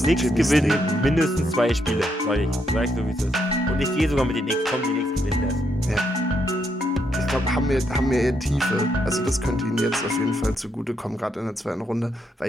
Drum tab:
SH |xx-xxx-xxx-xxx-x|xx-xxx-xxx-xxx-x|xx-xxx-xxx-xxx-x|xx-xxx-xxx-xxx-x|
CP |----x------xx---|----x-------x---|----x------xx---|----x-------x---|
BD |o---------o-----|o-------o-------|o---------o-----|o-------o-------|